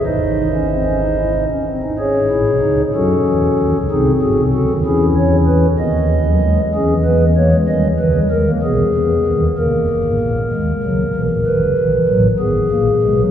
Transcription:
<<
  \new Staff \with { instrumentName = "Pipe organ" } { \time 6/8 \key cis \minor \tempo 4. = 63 << { dis''2~ dis''8 r8 | cis''4. a'4. | gis'8 fis'8 a'8 gis'8 cis''8 b'8 | dis''4. gis'8 b'8 cis''8 |
dis''8 b'8 ais'8 gis'4. | ais'2. | b'4. gis'4. | } \\ { bis'2~ bis'8 r8 | gis'4. fis'4. | dis'8 gis'8 fis'8 e'4. | r2. |
r2. | r2. | r2. | } >> }
  \new Staff \with { instrumentName = "Pipe organ" } { \clef bass \time 6/8 \key cis \minor << { dis'8. cis'16 bis16 cis'16 dis'16 e'16 dis'16 cis'16 bis16 dis'16 | cis'8 e'8 dis'8 cis'4. | bis4. cis'4. | b16 dis16 e16 fis16 gis8 cis'8 b8 ais16 gis16 |
g8 dis16 g16 gis16 ais16 b4. | ais4. gis8 fis8 e8 | dis16 cis16 dis16 e16 fis8 b8 ais8 gis16 fis16 | } \\ { <gis,, gis,>2~ <gis,, gis,>8 r8 | r16 <gis,, gis,>16 <a,, a,>16 <b,, b,>16 <cis, cis>8 <fis, fis>8 <e, e>8 <dis, dis>16 <cis, cis>16 | <bis,, bis,>8 <gis,, gis,>16 <bis,, bis,>16 <cis, cis>16 <dis, dis>16 <e, e>4. | <dis, dis>4. <e, e>4. |
<dis, dis>8 <cis, cis>8 <dis, dis>8 <b,, b,>8 <e, e>8 <dis, dis>8 | <d, d>16 <eis,, eis,>16 <fis,, fis,>16 <gis,, gis,>16 <ais,, ais,>8 <dis, dis>8 <cis, cis>8 <b,, b,>16 <ais,, ais,>16 | <fis,, fis,>8 <b,, b,>8 <a,, a,>8 <gis,, gis,>8 <ais,, ais,>8 <b,, b,>8 | } >> }
>>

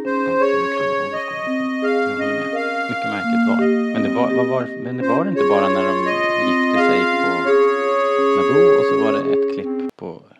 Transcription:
<<
  \new Staff \with { instrumentName = "Glockenspiel" } { \time 7/8 \key des \lydian \tempo 4 = 85 bes'''8 r8 des'''2~ des'''8~ | des'''8 r2 bes'''4~ | bes'''8 r4. bes'''4.~ | bes'''8 r2. | }
  \new Staff \with { instrumentName = "Accordion" } { \time 7/8 \key des \lydian c''8 des''4 ees''4 f''8 ees''8 | f''4. ees''4. r8 | c''8 des''4 ees''4 f''4 | des''2~ des''8 r4 | }
  \new Staff \with { instrumentName = "Clarinet" } { \time 7/8 \key des \lydian r2. r8 | r2. r8 | f'2.~ f'8 | aes'2~ aes'8 r8 c'8 | }
  \new Staff \with { instrumentName = "Marimba" } { \time 7/8 \key des \lydian des'8 aes'4 r8 c'8 aes'8 des'8 | bes'4 bes8 g'8 c'8 g'4 | des'8 aes'4 r8 c'8 aes'8 des'8 | aes'4 des'8 aes'8 des'8 aes'4 | }
>>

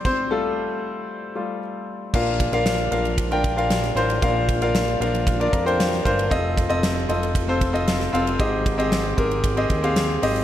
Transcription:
<<
  \new Staff \with { instrumentName = "Grand piano" } { \time 4/4 \key bes \major \tempo 4 = 115 << { <c' c''>8 a'2 r4. | r1 | r2 r8 bes''16 g''16 f''4 | r1 |
r1 | } \\ { r1 | <d' f' bes' f''>8 r16 <d' f' bes' f''>8 r16 <d' f' bes' f''>8 r16 <d' f' bes' g''>16 r16 <d' f' bes' f''>8 r16 <d' f' bes' c''>16 r16 | <d' f' bes' f''>8 r16 <d' f' bes' f''>8 r16 <d' f' bes' f''>8 r16 <d' f' bes' d''>16 r16 <d' f' bes' c''>8 r16 <d' f' bes' c''>16 r16 | <c' f' a' ees''>8 r16 <c' f' a' ees''>8 r16 <c' f' a' ees''>8 r16 <c' f' a' c''>16 r16 <c' f' a' ees''>8 r16 <c' f' a' f''>16 r16 |
<c' g' aes' ees''>8 r16 <c' g' aes' ees''>8 r16 <c' g' aes' bes'>8 r16 <c' g' aes' ees''>16 r16 <c' g' aes' f''>8 r16 <c' g' aes' ees''>16 r16 | } >> }
  \new Staff \with { instrumentName = "Grand piano" } { \clef bass \time 4/4 \key bes \major r8 <g a f'>8 r4. <g a f'>8 r4 | bes,4. r2 r8 | bes,4. r2 r8 | r1 |
aes,4. r2 r8 | }
  \new Staff \with { instrumentName = "Analog synth bass" } { \clef bass \time 4/4 \key bes \major r1 | bes,,8. bes,,8. bes,,2 a,,8 | bes,,4. bes,,4 f,4 g,,8 | f,,8. f,,8. f,,2 f,,8 |
aes,,4. aes,,4 ees,4 aes,,8 | }
  \new DrumStaff \with { instrumentName = "Drums" } \drummode { \time 4/4 <cymc bd>4 r4 r4 r4 | <cymc bd>8 <bd cymr>16 cymr16 <cymr sn>16 cymr16 cymr16 cymr16 <bd cymr>16 cymr16 <bd cymr>16 cymr16 <cymr sn>16 <cymr sn>16 cymr16 cymr16 | <bd cymr>8 <bd cymr>16 cymr16 <cymr sn>16 cymr16 cymr16 cymr16 <bd cymr>16 cymr16 <bd cymr>16 cymr16 <cymr sn>16 <cymr sn>16 <bd cymr>16 cymr16 | <bd cymr>8 <bd cymr>16 cymr16 <cymr sn>8 cymr16 cymr16 <bd cymr>8 <bd cymr>16 cymr16 <cymr sn>16 <cymr sn>16 cymr16 cymr16 |
<bd cymr>8 <bd cymr>16 cymr16 <cymr sn>8 <bd cymr>16 cymr16 <bd cymr>16 cymr16 <bd cymr>16 cymr16 <cymr sn>8 <hho cymr>16 cymr16 | }
>>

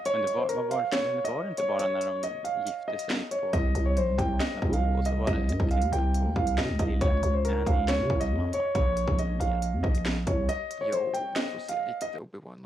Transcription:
<<
  \new Staff \with { instrumentName = "Grand piano" } { \time 4/4 \key c \phrygian \tempo 4 = 138 des''8. c''16 bes'8 f''8 des''8. ees''8. des''8 | des''4 ees''8 f''4 ees''4 des''8 | ees''8. des''16 c''8 g''8 ees''8. f''8. ees''8 | ees''4 f''8 g''4 f''8 ees''8 ees''8 |
des''8. c''16 bes'8 f''8 des''8. ees''8. des''8 | des''4 ees''8 f''4 ees''4 des''8 | ees''8. des''16 c''8 g''8 ees''8. f''8. ees''8 | }
  \new Staff \with { instrumentName = "808-style bass" } { \clef bass \time 4/4 \key c \phrygian r1 | r1 | c,8 c,8 bes,,16 c,16 c,8 r8 c,4. | c,8 g,16 c,8 ees,16 c,8. ees,16 c,8 c16 c,16 c,8 |
des,8 des,4 des,8. des16 c,8 f,8 r8 | bes,,8. bes,,8. bes,,8. f,16 bes,,4 c,8 | r1 | }
  \new DrumStaff \with { instrumentName = "Drums" } \drummode { \time 4/4 hh8 hh8 hh8 hh8 <hc hh sn>8. hh16 r8 hh8 | hh8 hh8 hh8 hh8 hh8. hh16 <hc sn>8 hh8 | <hh bd>8 hh8 hh8 <hh bd>8 <hc hh sn>8 bd16 hh16 r8 hh8 | <hh bd>8 hh16 bd16 hh16 hh16 hh8 hh8 bd16 hh16 <hc sn>8 <hh bd>8 |
<hh bd>8 hh8 hh8 <hh bd>8 <hc hh sn>8 bd16 hh16 r8 hh8 | <hh bd>8 hh16 bd16 hh8 hh8 hh8 bd16 hh16 <hc sn>8 <hh bd>8 | hh8 hh8 hh8 hh8 <hc hh sn>8. hh16 r8 hh8 | }
>>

